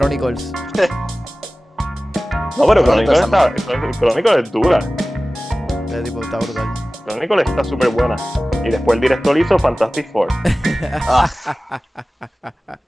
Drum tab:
HH |x-xxxxxxx-xxx-ox|x-xxx-xxxxxxx-ox|xxxxxxxxx-xxxxox|xxxxx-xxx-xxxxox|
SD |----o-------o---|-o--o-------o---|-o--o-------o---|-o--o-------o---|
BD |o---------o--o-o|o---------o----o|o---------o--o-o|o-----o---o----o|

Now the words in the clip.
Chronicles. No, pero Chronicles Chronicle está, Chronicle es dura. Ese tipo está brutal. Chronicle está súper buena. Y después el director hizo Fantastic Four. Ah.